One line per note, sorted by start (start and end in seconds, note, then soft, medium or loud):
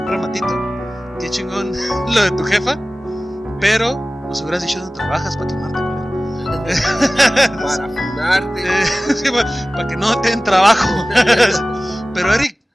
0.00 0.44 F#2 medium
0.00 0.09 A3 medium
0.00 0.09 C#4 medium
0.00 0.09 F#4 medium
0.00 0.44 F#5 medium
0.00 0.44 A5 medium
0.00 0.45 C#6 medium
0.00 0.45 F#6 medium
0.00 0.44 A6 loud
0.07 0.39 A3 soft
0.07 0.39 C#4 soft
0.07 0.40 F#4 medium
0.07 0.40 E5 medium
0.07 0.42 E6 medium
0.42 0.77 B1 medium
0.42 1.85 D5 medium
0.42 1.84 B5 medium
0.42 1.88 D6 medium
0.78 1.10 F#3 soft
0.78 1.11 B3 soft
0.78 1.11 F#4 soft
1.14 1.47 F#3 soft
1.14 1.47 B3 soft
1.14 1.47 F#4 soft
1.52 1.85 F#3 soft
1.52 1.85 B3 soft
1.52 1.85 F#4 soft
1.90 2.27 C#2 medium
1.90 4.58 C#5 soft
1.90 4.58 A5 medium
1.90 4.61 C#6 medium
2.29 2.62 F#3 soft
2.29 2.63 A3 soft
2.29 2.63 F#4 soft
2.66 3.00 F#3 soft
2.66 3.00 A3 soft
2.66 3.01 F#4 soft
3.04 3.39 F#3 soft
3.04 3.39 A3 soft
3.04 3.39 F#4 soft
3.45 3.82 C#2 soft
3.85 4.19 G#3 soft
3.85 4.19 C#4 soft
3.85 4.20 F4 soft
4.22 4.57 G#3 soft
4.22 4.58 C#4 soft
4.22 4.58 F4 soft
4.62 4.96 G#3 soft
4.62 4.95 C#4 soft
4.62 4.96 F4 soft
4.99 5.36 F#1 medium
4.99 5.72 A5 medium
4.99 5.71 F#6 medium
4.99 5.75 A6 medium
5.38 5.72 A3 soft
5.38 5.72 C#4 soft
5.38 5.72 F#4 soft
5.74 6.08 A3 soft
5.74 6.09 C#4 soft
5.74 6.09 F#4 soft
5.74 6.44 F#5 medium
5.74 6.44 C#6 medium
5.74 6.47 F#6 medium
6.11 6.44 A3 soft
6.11 6.44 C#4 soft
6.11 6.44 F#4 soft
6.46 6.84 A1 medium
6.46 6.82 E5 medium
6.46 6.84 E6 medium
6.84 7.18 A3 soft
6.84 7.19 C#4 soft
6.84 7.19 F#4 soft
6.84 7.19 D5 soft
6.84 7.21 D6 medium
7.21 7.56 A3 soft
7.21 7.57 C#4 soft
7.21 7.57 F#4 soft
7.21 7.57 E5 medium
7.21 7.60 E6 medium
7.58 7.95 A3 soft
7.58 7.95 C#4 soft
7.58 7.95 F#4 soft
7.58 7.96 F#5 medium
7.58 7.98 F#6 medium
7.96 8.34 B1 medium
7.96 8.67 B5 medium
7.96 8.66 G#6 medium
7.96 8.69 B6 medium
8.35 8.67 G#3 soft
8.35 8.67 D4 soft
8.35 8.67 G#4 soft
8.68 9.02 G#3 soft
8.68 9.02 D4 soft
8.68 9.02 G#4 soft
8.68 9.36 G#5 medium
8.68 9.36 D6 medium
8.68 9.39 G#6 medium
9.06 9.37 G#3 soft
9.06 9.37 D4 soft
9.06 9.38 G#4 soft
9.38 9.74 C#2 medium
9.38 9.73 F#5 medium
9.38 9.74 F#6 medium
9.74 10.07 G#3 soft
9.74 10.07 B3 soft
9.74 10.07 F4 soft
9.74 10.07 F5 medium
9.74 10.09 F6 medium
10.07 10.43 G#3 soft
10.07 10.43 B3 soft
10.07 10.43 F4 soft
10.07 10.80 C#5 medium
10.07 10.80 G#5 medium
10.07 10.83 C#6 medium
10.47 10.81 G#3 soft
10.47 10.81 B3 soft
10.47 10.81 F4 soft
10.81 11.17 D2 medium
10.81 11.50 A5 medium
10.81 11.50 F#6 medium
10.81 11.53 A6 medium
11.21 11.51 F#3 soft
11.21 11.51 A3 soft
11.21 11.51 F#4 soft
11.52 11.85 F#3 soft
11.52 11.85 A3 soft
11.52 11.86 F#4 soft
11.52 12.21 F#5 medium
11.52 12.20 D6 medium
11.52 12.24 F#6 medium
11.89 12.21 F#3 soft
11.89 12.21 A3 soft
11.89 12.21 F#4 soft
12.23 12.44 C#2 medium
12.23 12.44 F5 medium
12.23 12.44 C#6 medium
12.23 12.44 F6 medium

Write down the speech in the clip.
un ramatito. Qué chingón lo de tu jefa. Pero nos hubieras dicho dónde trabajas para quemarte, culera. Para funarte. Eh, para que no te den trabajo. Pero Eric,